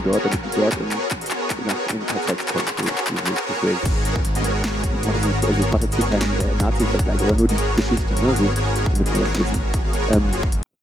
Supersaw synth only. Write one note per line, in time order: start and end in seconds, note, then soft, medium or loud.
0.00 0.11 B3 medium
0.00 0.11 F#4 medium
0.00 0.11 G#4 medium
0.00 0.11 A#4 medium
0.00 0.11 C#5 medium
0.13 0.41 B3 medium
0.13 0.40 F#4 medium
0.13 0.41 G#4 medium
0.13 0.41 A#4 medium
0.13 0.41 C#5 medium
0.43 0.51 B3 medium
0.43 0.51 F#4 medium
0.43 0.51 G#4 medium
0.43 0.51 A#4 medium
0.43 0.51 F5 loud
0.52 0.68 B3 medium
0.52 0.68 F#4 medium
0.52 0.68 G#4 medium
0.52 0.68 A#4 medium
0.52 0.68 C#5 loud
0.72 0.89 B3 medium
0.72 0.89 F#4 medium
0.72 0.89 G#4 medium
0.72 0.89 C#5 medium
0.91 1.07 B3 medium
0.91 1.07 F#4 medium
0.91 1.07 G#4 medium
0.91 1.07 A#4 medium
0.91 1.07 C#5 loud
1.21 1.29 B3 medium
1.21 1.29 F#4 medium
1.21 1.29 G#4 medium
1.21 1.29 A#4 medium
1.21 1.29 D#5 medium
1.31 1.48 B3 medium
1.31 1.48 F#4 medium
1.31 1.48 G#4 medium
1.31 1.48 A#4 medium
1.31 1.48 C#5 medium
1.50 1.68 G#4 medium
1.50 1.68 A#4 medium
1.70 1.86 B3 medium
1.70 1.86 F#4 medium
1.70 1.86 G#4 medium
1.70 1.86 A#4 medium
1.70 1.86 C#5 loud
2.00 2.08 B3 medium
2.00 2.08 F#4 medium
2.00 2.08 G#4 medium
2.00 2.08 A#4 medium
2.00 2.08 D#5 medium
2.09 2.27 B3 medium
2.09 2.27 F#4 medium
2.09 2.27 G#4 medium
2.09 2.27 A#4 medium
2.09 2.27 C#5 medium
2.29 2.46 F#4 medium
2.48 2.64 B3 medium
2.48 2.64 F#4 medium
2.48 2.64 G#4 medium
2.48 2.64 A#4 medium
2.48 2.64 C#5 loud
2.68 2.85 B3 medium
2.68 2.85 F#4 medium
2.68 2.85 G#4 medium
2.87 3.03 B3 medium
2.87 3.03 F#4 medium
2.87 3.03 G#4 medium
2.87 3.03 A#4 medium
2.87 3.03 C#5 loud
3.27 3.44 B3 medium
3.27 3.44 F#4 medium
3.27 3.44 G#4 medium
3.27 3.44 A#4 medium
3.27 3.44 C#5 loud
3.46 3.64 B3 medium
3.46 3.64 F#4 medium
3.46 3.64 G#4 medium
3.46 3.64 A#4 medium
3.46 3.64 C#5 loud
3.66 3.83 B3 medium
3.66 3.83 F#4 medium
3.66 3.83 G#4 medium
3.66 3.83 A#4 medium
3.66 3.83 C#5 loud
3.85 4.03 B3 medium
3.85 4.03 F#4 medium
3.85 4.03 G#4 medium
3.85 4.03 A#4 medium
3.85 4.03 C#5 loud
4.05 4.21 B3 loud
4.05 4.21 F#4 medium
4.05 4.21 G#4 medium
4.05 4.21 A#4 medium
4.05 4.21 C#5 loud
4.35 4.43 B3 medium
4.35 4.43 F#4 medium
4.35 4.43 G#4 medium
4.35 4.43 A#4 medium
4.35 4.43 D#5 medium
4.44 4.62 B3 medium
4.44 4.62 F#4 medium
4.44 4.62 G#4 medium
4.44 4.62 A#4 medium
4.44 4.62 C#5 medium
4.64 4.81 B3 medium
4.64 4.81 F#4 medium
4.64 4.81 G#4 medium
4.64 4.81 A#4 medium
4.64 4.81 C#5 medium
4.84 5.11 B3 medium
4.84 5.11 F#4 medium
4.84 5.11 G#4 medium
4.84 5.11 A#4 medium
4.84 5.11 C#5 medium
5.14 5.21 B3 medium
5.14 5.21 F#4 medium
5.14 5.21 G#4 medium
5.14 5.21 A#4 medium
5.14 5.21 F5 medium
5.23 5.38 B3 medium
5.23 5.38 F#4 medium
5.23 5.39 G#4 medium
5.23 5.38 A#4 medium
5.23 5.38 C#5 loud
5.42 5.60 B3 medium
5.42 5.60 F#4 medium
5.42 5.60 G#4 medium
5.42 5.60 A#4 medium
5.42 5.60 C#5 loud
5.62 5.78 B3 medium
5.62 5.78 F#4 medium
5.62 5.78 G#4 medium
5.62 5.78 A#4 medium
5.62 5.78 C#5 loud
5.92 6.00 B3 medium
5.92 6.00 F#4 medium
5.92 6.00 G#4 medium
5.92 6.00 A#4 medium
5.92 6.00 D#5 medium
6.01 6.19 B3 medium
6.01 6.19 F#4 medium
6.01 6.19 G#4 medium
6.01 6.19 A#4 medium
6.01 6.19 C#5 medium
6.21 6.38 B3 medium
6.21 6.38 F#4 medium
6.21 6.38 G#4 medium
6.21 6.38 A#4 medium
6.21 6.38 C#5 medium
6.41 6.68 B3 medium
6.41 6.68 F#4 medium
6.41 6.68 G#4 medium
6.41 6.68 A#4 medium
6.41 6.68 C#5 medium
6.71 6.78 B3 medium
6.71 6.78 F#4 medium
6.71 6.78 G#4 medium
6.71 6.78 A#4 medium
6.71 6.78 F5 medium
6.80 6.95 B3 medium
6.80 6.95 F#4 medium
6.80 6.95 G#4 medium
6.80 6.95 A#4 medium
6.80 6.95 C#5 loud
6.99 7.17 B3 medium
6.99 7.17 F#4 medium
6.99 7.17 G#4 medium
6.99 7.17 A#4 medium
6.99 7.17 C#5 loud
7.19 7.35 B3 loud
7.19 7.35 F#4 medium
7.19 7.35 G#4 medium
7.19 7.35 A#4 medium
7.19 7.35 C#5 loud
7.49 7.57 B3 medium
7.49 7.57 F#4 medium
7.49 7.57 G#4 medium
7.49 7.57 A#4 medium
7.49 7.57 D#5 medium
7.58 7.76 B3 medium
7.58 7.76 F#4 medium
7.58 7.76 G#4 medium
7.58 7.76 A#4 medium
7.58 7.76 C#5 medium
7.78 7.95 B3 medium
7.78 7.95 F#4 medium
7.78 7.95 C#5 medium
7.97 8.25 B3 medium
7.97 8.25 F#4 medium
7.97 8.25 G#4 medium
7.97 8.25 A#4 medium
7.97 8.25 C#5 medium
8.27 8.35 B3 medium
8.27 8.35 F#4 medium
8.27 8.35 G#4 medium
8.27 8.35 A#4 medium
8.27 8.35 F5 loud
8.37 8.52 B3 medium
8.37 8.52 F#4 medium
8.37 8.52 G#4 medium
8.37 8.52 A#4 medium
8.37 8.52 C#5 loud
8.56 8.74 B3 medium
8.56 8.74 F#4 medium
8.56 8.74 G#4 medium
8.56 8.74 A#4 medium
8.56 8.74 C#5 loud
8.76 8.92 B3 loud
8.76 8.92 F#4 medium
8.76 8.91 G#4 medium
8.76 8.91 A#4 medium
8.76 8.92 C#5 loud
9.06 9.14 B3 medium
9.06 9.14 F#4 medium
9.06 9.14 G#4 medium
9.06 9.14 A#4 medium
9.06 9.14 D#5 medium
9.15 9.32 B3 medium
9.15 9.32 F#4 medium
9.15 9.32 G#4 medium
9.15 9.32 A#4 medium
9.15 9.32 C#5 medium
9.35 9.52 B3 medium
9.35 9.52 F#4 medium
9.35 9.52 G#4 medium
9.35 9.52 A#4 medium
9.35 9.52 C#5 medium
9.54 9.82 B3 medium
9.54 9.82 F#4 medium
9.54 9.82 G#4 medium
9.54 9.82 A#4 medium
9.54 9.82 C#5 medium
9.84 9.92 B3 medium
9.84 9.92 F#4 medium
9.84 9.92 G#4 medium
9.84 9.92 A#4 medium
9.84 9.92 F5 medium
9.93 10.09 B3 medium
9.93 10.09 F#4 medium
9.93 10.09 G#4 medium
9.93 10.09 A#4 medium
9.93 10.09 C#5 loud
10.13 10.30 A#3 medium
10.13 10.30 F4 medium
10.13 10.30 F#4 medium
10.13 10.30 G#4 medium
10.32 10.48 A#3 loud
10.32 10.48 F4 medium
10.32 10.48 F#4 medium
10.32 10.48 G#4 medium
10.32 10.48 C#5 loud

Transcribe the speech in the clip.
dort, damit die dort in nach, in KZs kommen. So, ich, das wäre ich mache also ich mache jetzt hier keinen äh, Nazi-Vergleich, aber nur die Geschichte, ne, so, damit wir das wissen. Ähm,